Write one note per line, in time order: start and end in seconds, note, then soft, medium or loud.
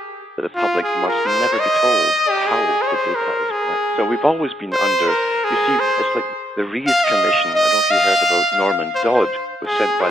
0.55 0.79 F4 medium
0.83 1.06 G#4 medium
1.08 1.28 A#4 medium
1.26 1.54 C5 loud
1.53 1.61 C#5 medium
1.60 2.31 D#5 loud
2.29 2.49 G4 medium
2.47 2.83 G#4 loud
2.82 2.89 C5 medium
2.87 2.95 C#5 medium
2.94 3.17 C5 medium
3.15 3.52 A#4 medium
3.51 4.38 G#4 medium
4.73 5.10 C5 loud
5.08 5.46 A#4 medium
5.44 5.81 G#4 medium
5.80 6.15 C5 loud
6.87 7.05 F5 loud
7.04 7.55 D#5 loud
7.55 7.92 D#5 loud
7.90 8.78 F5 loud
8.95 9.03 C5 medium
9.13 9.46 C5 medium
9.67 10.03 G#4 medium
10.01 10.10 C5 medium